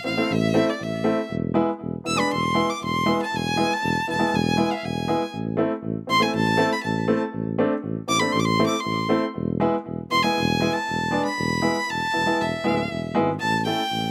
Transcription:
0.04 A1 C4 E4 F5
0.17 A3 C4 E4
0.30 A1 E5
0.54 A3 C4 E4
0.70 D5
0.80 A1 E5
1.04 A3 C4 E4
1.30 E1
1.54 G#3 B3 E4
1.82 E1
2.04 E1 B3 E4 E6
2.16 G#3 B3 D4 B5
2.32 E1 C6
2.54 G#3 B3 E4
2.70 D6
2.82 E1 C6
3.06 G#3 B3 E4
3.23 A5
3.33 E1 G#5
3.57 G#3 B3 E4
3.74 A5
3.83 E1
4.07 E1 B3 E4 A5
4.19 G#3 B3 E4
4.33 E1 G#5
4.57 G#3 B3 E4
4.71 E5 F5
4.77 F5
4.83 E1 G#5
5.08 G#3 B3 E4
5.33 A1
5.57 A3 C4 E4
5.83 A1
6.07 A1 C4 E4 C6
6.20 A3 C4 E4 G#5
6.34 A1 A5
6.57 A3 C4 E4
6.72 B5
6.83 A1 A5
7.08 A3 C4 E4
7.34 A1
7.58 A3 C4 D4
7.83 A1
8.08 A1 C4 E4 D6
8.20 A3 C4 D4 B5
8.32 A1 C6
8.40 D6
8.45 C6
8.59 A3 C4 E4
8.66 D6
8.80 C6
8.85 A1
9.09 A3 C4 E4
9.36 E1
9.60 G#3 B3 E4
9.87 E1
10.10 E1 B3 E4 C6
10.23 G#3 B3 E4 G#5
10.38 E1
10.61 G#3 B3 E4
10.73 A5
10.89 E1
11.11 G#3 B3 D4
11.25 B5
11.38 E1
11.62 G#3 B3 E4
11.89 E1 A5
12.13 E1 B3 E4
12.26 G#3 B3 E4
12.39 E1 E5
12.64 D1 G#3 B3 E4
12.91 E1
13.15 G#1 G#3 B3 E4
13.39 A1 A5
13.65 A3 C#4 E4 G5
13.92 A1

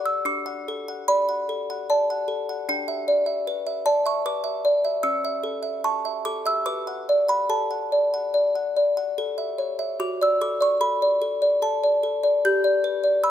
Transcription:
Already playing: D4 D5
0.00 F#5
0.06 E6
0.25 D4 D6
0.46 F#5
0.68 A4
0.88 F#5
1.08 D5 B5
1.29 F#5
1.49 A4
1.70 F#5
1.90 D5 A5
2.10 F#5
2.28 A4
2.49 F#5
2.69 D4 G5
2.88 E5
3.08 D5
3.26 E5
3.47 B4
3.67 E5
3.86 D5 A5
4.06 E5 C#6
4.26 B4 D6
4.44 E5
4.65 D5
4.85 E5
5.03 C#4 E6
5.25 E5
5.43 A4
5.63 E5
5.84 A5 C#6
6.05 E5
6.25 A4 D6
6.46 E5 E6
6.66 B4 D6
6.87 F#5
7.09 D5
7.28 F#5 B5
7.49 A4 A5
7.71 F#5
7.92 D5
8.14 F#5
8.34 D5
8.55 F#5
8.76 D5
8.97 F#5
9.18 A4
9.38 E5
9.58 C#5
9.79 E5
10.00 F#4 D6
10.21 D5 E6
10.41 A4 D6
10.61 D5 C#6
10.81 A4 B5
11.02 D5
11.22 A4
11.42 D5
11.62 A4 A5
11.84 D5
12.03 A4
12.23 D5
12.45 G4 G6
12.64 D5
12.84 B4
13.04 D5
13.24 B5 E6

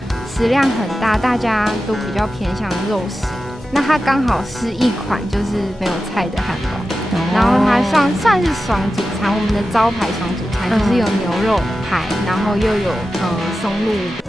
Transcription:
0.10 B2, kick, open hi-hat
0.36 B2, kick
0.62 B2, snare, open hi-hat
0.89 E3
1.14 F#2, kick, open hi-hat
1.66 E2, snare, open hi-hat
1.92 C#3
2.18 B2, kick, open hi-hat
2.45 B2, kick
2.70 B2, snare, open hi-hat
3.23 B2, kick, open hi-hat
3.75 B2, snare, open hi-hat
4.02 B2
4.28 B2, kick, open hi-hat
4.54 B2
4.80 B2, snare, open hi-hat
5.06 D#2
5.33 E2, kick, open hi-hat
5.85 F2, snare, open hi-hat
6.12 A#2
6.37 B2 F#3 B3, kick, open hi-hat
6.63 B2 F#3, kick
6.89 B2 F#3, snare, open hi-hat
7.15 B2 E3 F#3 B3
7.41 B2 F#3, kick, open hi-hat
7.67 B2 F#3 B3
7.94 B2 F#3, snare, open hi-hat
8.20 B2 F#3
8.44 B2 F#3 B3, kick, open hi-hat
8.71 B2 F#3, kick
8.97 B2 F#3, snare, open hi-hat
9.23 B2 E3 F#3 B3
9.49 D#2 B2 F#3, kick, open hi-hat
9.75 B2 F#3 B3
10.00 E2 B2 E3, snare, open hi-hat
10.26 E2 B2
10.52 B2 F#3 B3, kick, open hi-hat
10.79 B2 F#3, kick
11.06 B2 F#3, snare, open hi-hat
11.31 B2 E3 F#3 B3
11.58 B2 F#3, kick, open hi-hat
11.83 B2 F#3 B3
12.09 B2 F#3, snare, open hi-hat
12.35 B2 F#3
12.60 B2 F#3 B3, kick, open hi-hat
12.86 B2 F#3
13.13 B2 F#3, snare, open hi-hat
13.38 B2 E3 F#3 B3
13.64 E2 B2 E3
13.91 E2 B2 E3
14.17 F2 C3

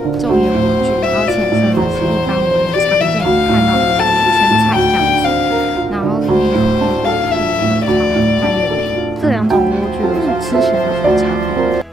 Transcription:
Already playing: D2 D3 C4 F4 C5
0.05 D3
0.29 D2 C5
0.54 A2
0.80 C4
1.03 C5 E5
1.27 F4 D5
1.52 A2
1.76 E2 C5
2.01 E3
2.25 C4
2.51 C5
2.74 G4 D5
3.00 E3 E5
3.24 D2 F5
3.49 A2
3.73 C4
3.99 A4 A5
4.26 F4
4.50 A2
4.74 D2 G5
5.00 D3
5.25 C4 F5
5.51 A#4
5.76 F4
6.03 D3
6.26 D2 C5
6.55 A2
6.81 D4
7.05 A4 F5
7.31 F4 E5
7.61 A2
7.87 D2 D5
8.15 A2
8.43 D4
8.70 A4
8.96 F4
9.23 A2
9.49 D2 F3 C5 G5
10.02 C4 F4 A4
10.28 F5
10.53 C4 F4 A4 E5
11.04 D2 D5
11.56 C4 F4 A#4

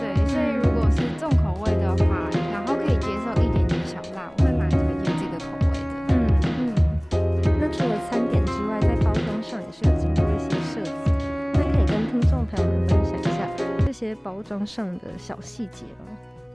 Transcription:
Already playing: D#3 C#4 F4 F#4 D#5
0.16 kick, closed hi-hat
0.29 closed hi-hat
0.63 C#2 D#3 C#4 F4 F#4 D#5, kick, closed hi-hat
0.83 kick
0.96 snare, closed hi-hat
1.31 D#2, kick, closed hi-hat
1.66 F2 F3 C4 G4 G#4 D#5, closed hi-hat
1.98 F3 C4 D#4 G4 G#4 D#5, kick, closed hi-hat
2.32 F4, snare, closed hi-hat
2.67 F3 C#4 G4 G#4 C5 D#5, closed hi-hat
2.88 kick, closed hi-hat
3.01 C4, closed hi-hat
3.35 A#1 F3 C4 D#4 G4 G#4 D#5, kick, closed hi-hat
3.56 kick
3.69 snare, closed hi-hat
4.04 closed hi-hat
4.38 D#2 D#3 C#4 F4 F#4 D#5, kick, closed hi-hat
4.71 D#3 C#4 F4 F#4 D#5, kick, closed hi-hat
5.05 D#4, snare, closed hi-hat
5.40 C#4, closed hi-hat
5.61 kick, closed hi-hat
5.74 closed hi-hat
6.08 C#2 D#3 C#4 F4 F#4 D#5, kick, closed hi-hat
6.29 kick
6.42 snare, closed hi-hat
6.77 D#2, kick, closed hi-hat
7.11 F2 F3 C4 G4 G#4 D#5, closed hi-hat
7.43 F3 C4 D#4 G4 G#4 D#5, kick, closed hi-hat
7.78 F4, snare, closed hi-hat
8.12 F3 C#4 G4 G#4 C5 D#5, closed hi-hat
8.34 kick
8.47 C4, closed hi-hat
8.81 A#1 F3 C4 D#4 G4 G#4 D#5, kick, closed hi-hat
9.01 kick, closed hi-hat
9.15 snare, closed hi-hat
9.49 closed hi-hat
9.84 D#2 D#3 C#4 F4 F#4 D#5, kick, closed hi-hat
10.16 D#3 C#4 F4 F#4 D#5, kick, closed hi-hat
10.50 D#4, snare, closed hi-hat
10.85 C#4, closed hi-hat
11.06 kick, closed hi-hat
11.20 closed hi-hat
11.53 C#2 D#3 C#4 F4 F#4 D#5, kick, closed hi-hat
11.74 kick
11.88 snare, closed hi-hat
12.22 D#2, kick, closed hi-hat
12.57 F2 F3 C4 G4 G#4 D#5, closed hi-hat
12.89 F3 C4 D#4 G4 G#4 D#5, kick, closed hi-hat
13.23 F4, snare, closed hi-hat
13.58 F3 C#4 G4 G#4 C5 D#5, closed hi-hat
13.79 kick, closed hi-hat

